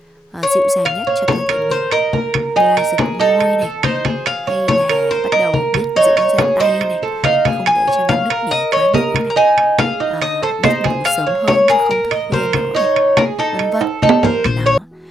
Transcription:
0.43 C#5
0.85 F5, high conga, high timbale
1.07 C#5, high conga
1.28 C#5, high conga, high timbale
1.49 A#4, high conga, high timbale
1.70 C5, high conga
1.92 A#4 D#5, high conga, high timbale
2.13 A#4, high conga
2.34 high conga, high timbale
2.56 D#4 G#4, high conga
2.77 A#4, high conga, high timbale
2.98 G#4, high conga, high timbale
3.19 D#4 A4, high conga
3.40 high conga, high timbale
3.62 A4, high conga
3.83 D#4 C5, high conga, high timbale
4.05 G#4, high conga, high timbale
4.26 F5, high conga, high timbale
4.47 C#5, high conga
4.68 C#5, high conga, high timbale
4.89 A#4, high conga, high timbale
5.11 C5, high conga
5.32 A#4 D#5, high conga, high timbale
5.53 A#4, high conga
5.74 high conga, high timbale
5.96 D#4 C#5, high conga
6.17 C#5, high conga, high timbale
6.38 G#4, high conga, high timbale
6.60 D#4 C5, high conga
6.81 high conga, high timbale
7.02 A4, high conga
7.24 D#4 F5, high conga, high timbale
7.45 G#4, high conga, high timbale
7.66 G#5, high conga, high timbale
7.87 C#5, high conga
8.09 F5, high conga, high timbale
8.30 A#4, high conga, high timbale
8.51 D#5, high conga
8.72 C#5 D#5, high conga, high timbale
8.93 A#4 D#5, high conga, low timbale
9.14 high conga, high timbale
9.30 A#5
9.36 D#4 G#5, high conga
9.57 high conga, high timbale
9.79 G#4 F5, high conga, high timbale
10.00 D#4, high conga
10.21 D#5, high conga, high timbale
10.43 A4 C5, high conga
10.63 D#4 C5, high conga, high timbale, low timbale
10.84 G#4, high conga, high timbale
11.05 F5, high conga, high timbale
11.27 C#5, high conga
11.48 C#5, high conga, high timbale
11.68 G#4 A#4, high conga, high timbale
11.91 A#4, high conga
12.11 D#5, high conga, high timbale
12.32 A#4 C5, high conga
12.53 high conga, high timbale
12.75 D#4 C#5, high conga
12.96 high conga, high timbale
13.17 G#4 A#4, high conga, high timbale
13.38 D#4 A4, high conga
13.59 high conga, high timbale
13.81 A4, high conga, high timbale
14.02 D#4 A4, high conga
14.09 low timbale
14.23 A#4 C5, low conga, low timbale
14.44 A#1 C5, high conga, high timbale
14.66 C#5, high conga

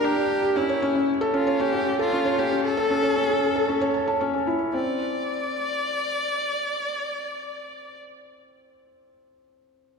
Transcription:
Already playing: D4 G4 A#4
0.03 D4 G4
0.17 D4
0.43 G4
0.56 C#4 E4
0.69 C#5
0.82 C#4
0.95 C#4
1.21 A4
1.34 C#4 F4
1.47 C#5
1.60 C#4 G4
1.73 C#4
1.99 F4 A4
2.13 C#4
2.25 C#5
2.38 C#4 G4
2.51 C#4
2.65 A4
2.77 A4
2.90 C#4
3.03 C#5
3.16 C#4
3.29 C#4
3.56 A4
3.68 C#4
3.81 C#5
3.94 A5
4.07 A5
4.21 C#4
4.34 C#4
4.47 E4
4.73 C4 D5

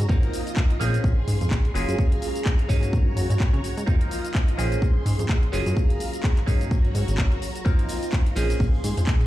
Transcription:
Already playing: A#5
0.01 shaker
0.09 F2 F3 A#3 C4 D#4 F4 A#4 D#5, kick, shaker
0.23 closed hi-hat
0.33 open hi-hat, shaker
0.47 closed hi-hat, shaker
0.57 kick, clap, shaker
0.70 closed hi-hat
0.79 A#1 F3 A#3 C4 C#4 G#4 C6, open hi-hat, shaker
0.94 closed hi-hat, shaker
1.04 A#1, kick, shaker
1.28 G#2, open hi-hat, shaker
1.41 F2, closed hi-hat, shaker
1.51 A#1, kick, clap, shaker
1.65 closed hi-hat
1.74 F#1 F#3 A#3 C#4 F4 G#4 F5 A#5, open hi-hat, shaker
1.88 F#2, closed hi-hat, shaker
1.99 kick, shaker
2.12 closed hi-hat
2.22 open hi-hat, shaker
2.36 closed hi-hat, shaker
2.45 kick, clap, shaker
2.59 closed hi-hat
2.69 G#2 F#3 A#3 C#4 D#4 F#4 G#4 C#5, kick, open hi-hat, shaker
2.83 closed hi-hat, shaker
2.93 G#2, kick, shaker
3.16 F#2, open hi-hat, shaker
3.30 G#2, closed hi-hat, shaker
3.40 kick, clap, shaker
3.53 C#3, closed hi-hat
3.64 G#2, open hi-hat, shaker
3.77 G#2, closed hi-hat, shaker
3.86 F2 F3 A#3 C4 D#4 F4 A#4 D#5, kick, shaker
4.01 closed hi-hat
4.11 open hi-hat, shaker
4.25 closed hi-hat, shaker
4.34 kick, clap, shaker
4.48 closed hi-hat
4.57 A#1 F3 A#3 C4 C#4 G#4 C6, open hi-hat, shaker
4.72 closed hi-hat, shaker
4.82 A#1, kick, shaker
4.96 G#2
5.06 G#2, open hi-hat, shaker
5.19 F2, closed hi-hat, shaker
5.29 A#1, kick, clap, shaker
5.43 closed hi-hat
5.52 F#1 F#3 A#3 C#4 F4 G#4 F5 A#5, open hi-hat, shaker
5.66 F#2, closed hi-hat, shaker
5.77 kick, shaker
5.90 closed hi-hat
6.00 open hi-hat, shaker
6.14 closed hi-hat, shaker
6.23 kick, clap, shaker
6.37 clap, closed hi-hat
6.46 G#2 F#3 A#3 C#4 D#4 F#4 G#4 C#5 A#5, kick, open hi-hat, shaker
6.61 closed hi-hat, shaker
6.71 kick, shaker
6.85 G#2, closed hi-hat
6.95 G#2, open hi-hat, shaker
7.08 G#1, closed hi-hat, shaker
7.18 kick, clap, shaker
7.32 closed hi-hat
7.42 open hi-hat, shaker
7.55 closed hi-hat, shaker
7.65 F2 F3 A#3 C4 D#4 F4 A#4 D#5, kick, tambourine, shaker
7.79 closed hi-hat
7.89 open hi-hat, ride, tambourine, shaker
8.02 closed hi-hat, tambourine, shaker
8.12 kick, clap, tambourine, shaker
8.26 closed hi-hat
8.36 A#1 F3 A#3 C4 C#4 G#4 C6, open hi-hat, ride, tambourine, shaker
8.49 closed hi-hat, tambourine, shaker
8.60 A#1, kick, tambourine, shaker
8.74 G#2, tambourine
8.84 G#2, open hi-hat, ride, tambourine, shaker
8.97 F2, closed hi-hat, tambourine, shaker
9.07 A#1, kick, clap, tambourine, shaker
9.21 closed hi-hat, tambourine

